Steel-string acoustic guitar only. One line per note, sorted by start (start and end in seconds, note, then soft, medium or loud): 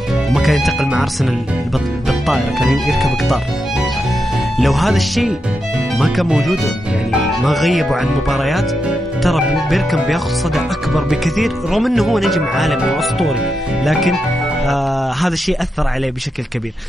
0.07 0.26 E3 medium
0.07 0.26 G3 medium
0.07 0.26 C#4 medium
0.07 0.26 E4 medium
0.07 0.26 A4 medium
0.34 0.46 E3 medium
0.34 0.46 G3 medium
0.34 0.46 C#4 medium
0.34 0.46 E4 medium
0.34 0.46 A4 medium
0.61 0.82 E3 medium
0.61 0.82 B3 medium
0.61 0.82 D4 medium
0.61 0.82 G#4 medium
0.90 1.02 E3 medium
0.90 1.02 B3 medium
0.90 1.02 D4 medium
0.90 1.02 G#4 medium
1.20 1.39 E3 medium
1.20 1.39 B3 medium
1.20 1.40 D4 medium
1.20 1.40 G#4 medium
1.47 1.59 E3 medium
1.47 1.59 B3 medium
1.47 1.59 D4 medium
1.47 1.59 G#4 medium
1.76 1.96 C#3 medium
1.76 1.96 A3 medium
1.76 1.96 B3 medium
1.76 1.96 F4 medium
1.76 1.96 B4 medium
2.05 2.16 C#3 medium
2.05 2.16 A3 medium
2.05 2.16 B3 medium
2.05 2.16 F4 medium
2.05 2.16 B4 medium
2.33 2.52 C#3 medium
2.33 2.52 A3 medium
2.33 2.53 B3 medium
2.33 2.53 F4 medium
2.33 2.53 B4 medium
2.61 2.72 C#3 medium
2.61 2.72 A3 medium
2.61 2.72 B3 medium
2.61 2.73 F4 medium
2.61 2.73 B4 medium
2.90 3.09 C#3 medium
2.90 3.09 E3 medium
2.90 3.09 A3 medium
2.90 3.09 C#4 medium
2.90 3.09 F#4 medium
3.19 3.29 C#3 medium
3.19 3.29 E3 medium
3.19 3.29 A3 medium
3.19 3.30 C#4 medium
3.19 3.30 F#4 medium
3.47 3.66 C#3 medium
3.47 3.66 E3 medium
3.47 3.66 A3 medium
3.47 3.66 C#4 medium
3.47 3.66 F#4 medium
3.75 3.86 C#3 medium
3.75 3.86 E3 medium
3.75 3.86 A3 medium
3.75 3.86 C#4 medium
3.75 3.86 F#4 medium
4.02 4.22 B2 medium
4.02 4.22 F#3 medium
4.02 4.22 A3 medium
4.02 4.22 D#4 medium
4.02 4.22 F#4 medium
4.31 4.42 B2 medium
4.31 4.42 F#3 medium
4.31 4.42 A3 medium
4.31 4.42 D#4 medium
4.31 4.43 F#4 medium
4.60 4.79 B2 medium
4.60 4.79 F#3 medium
4.60 4.79 A3 medium
4.60 4.79 D#4 medium
4.60 4.79 F#4 medium
4.88 4.98 B2 medium
4.88 4.98 F#3 medium
4.88 4.99 A3 medium
4.88 4.99 D#4 medium
4.88 4.99 F#4 medium
5.16 5.35 E3 medium
5.16 5.35 B3 medium
5.16 5.35 D4 medium
5.16 5.36 G#4 medium
5.44 5.55 E3 medium
5.44 5.55 B3 medium
5.44 5.55 D4 medium
5.44 5.55 G#4 medium
5.73 5.92 C#3 medium
5.73 5.92 A3 medium
5.73 5.92 B3 medium
5.73 5.92 F4 medium
5.73 5.92 B4 medium
6.01 6.12 C#3 medium
6.01 6.12 A3 medium
6.01 6.12 B3 medium
6.01 6.12 F4 medium
6.01 6.12 B4 medium
6.29 6.48 B2 medium
6.29 6.49 F#3 medium
6.29 6.49 A3 medium
6.29 6.49 D#4 medium
6.29 6.49 F#4 medium
6.57 6.68 B2 medium
6.57 6.68 F#3 medium
6.57 6.68 A3 medium
6.57 6.68 D#4 medium
6.57 6.68 F#4 medium
6.85 7.05 B2 medium
6.85 7.05 F#3 medium
6.85 7.05 A3 medium
6.85 7.05 D#4 medium
6.85 7.05 F#4 medium
7.13 7.24 B2 medium
7.13 7.24 F#3 medium
7.13 7.25 A3 medium
7.13 7.25 D#4 medium
7.13 7.25 F#4 medium
7.42 7.61 E3 medium
7.42 7.61 B3 medium
7.42 7.62 D4 medium
7.42 7.62 G#4 medium
7.70 7.81 E3 medium
7.70 7.81 B3 medium
7.70 7.82 D4 medium
7.70 7.82 G#4 medium
7.98 8.18 E3 medium
7.98 8.18 B3 medium
7.98 8.18 D4 medium
7.98 8.18 G#4 medium
8.28 8.38 E3 medium
8.28 8.38 B3 medium
8.28 8.39 D4 medium
8.28 8.39 G#4 medium
8.55 8.75 E3 medium
8.55 8.75 G3 medium
8.55 8.75 C#4 medium
8.55 8.75 E4 medium
8.55 8.75 A4 medium
8.83 8.94 E3 medium
8.83 8.94 G3 medium
8.83 8.95 C#4 medium
8.83 8.95 E4 medium
8.83 8.95 A4 medium
9.12 9.31 E3 medium
9.12 9.31 G3 medium
9.12 9.32 C#4 medium
9.12 9.32 E4 medium
9.12 9.32 A4 medium
9.41 9.51 E3 medium
9.41 9.52 G3 medium
9.41 9.52 C#4 medium
9.41 9.52 E4 medium
9.41 9.52 A4 medium
9.69 9.88 E3 medium
9.69 9.88 B3 medium
9.69 9.89 D4 medium
9.69 9.89 G#4 medium
9.97 10.08 E3 medium
9.97 10.08 B3 medium
9.97 10.08 D4 medium
9.97 10.08 G#4 medium
10.25 10.45 E3 medium
10.25 10.45 B3 medium
10.25 10.45 D4 medium
10.25 10.45 G#4 medium
10.54 10.65 E3 medium
10.54 10.65 B3 medium
10.54 10.65 D4 medium
10.54 10.65 G#4 medium
10.81 11.01 B2 medium
10.81 11.01 F#3 medium
10.81 11.01 A3 medium
10.81 11.01 D4 medium
10.81 11.02 F#4 medium
11.09 11.21 B2 medium
11.09 11.21 F#3 medium
11.09 11.21 A3 medium
11.09 11.21 D4 medium
11.09 11.21 F#4 medium
11.37 11.58 E3 medium
11.37 11.58 B3 medium
11.37 11.58 D4 medium
11.37 11.58 G#4 medium
11.65 11.77 E3 medium
11.65 11.78 B3 medium
11.65 11.78 D4 medium
11.65 11.78 G#4 medium
11.95 12.15 E3 medium
11.95 12.15 G3 medium
11.95 12.15 C#4 medium
11.95 12.15 E4 medium
11.95 12.15 A4 medium
12.23 12.34 E3 medium
12.23 12.34 G3 medium
12.23 12.34 C#4 medium
12.23 12.35 E4 medium
12.23 12.35 A4 medium
12.51 12.71 E3 medium
12.51 12.71 G3 medium
12.51 12.71 C#4 medium
12.51 12.72 E4 medium
12.51 12.71 A4 medium
12.79 12.90 E3 medium
12.79 12.91 G3 medium
12.79 12.91 C#4 medium
12.79 12.91 E4 medium
12.79 12.91 A4 medium
13.08 13.28 E3 soft
13.08 13.28 G3 medium
13.08 13.28 C#4 medium
13.08 13.28 E4 medium
13.08 13.28 A4 medium
13.36 13.48 E3 medium
13.36 13.48 G3 medium
13.36 13.48 C#4 medium
13.36 13.48 E4 medium
13.36 13.48 A4 medium
13.65 13.85 E3 medium
13.65 13.85 G3 medium
13.65 13.85 C#4 medium
13.65 13.85 E4 medium
13.65 13.86 A4 medium
13.93 14.04 E3 medium
13.93 14.05 G3 medium
13.93 14.05 C#4 medium
13.93 14.05 E4 medium
13.93 14.05 A4 medium
14.22 14.42 E3 medium
14.22 14.42 B3 medium
14.22 14.42 D4 medium
14.22 14.42 G#4 medium
14.50 14.61 E3 medium
14.50 14.61 B3 medium
14.50 14.61 D4 medium
14.50 14.61 G#4 medium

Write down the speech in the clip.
وما كان ينتقل مع أرسنال بط- بالطائرة كان يركب قطار صحيح لو هذا الشيء ما كان موجود يعني ما غيبوا عن مباريات ترى بيركم بياخذ صدى أكبر بكثير. رغم إنه هو نجم عالمي وأسطوري لكن آه هذا الشيء أثر عليه بشكل كبير.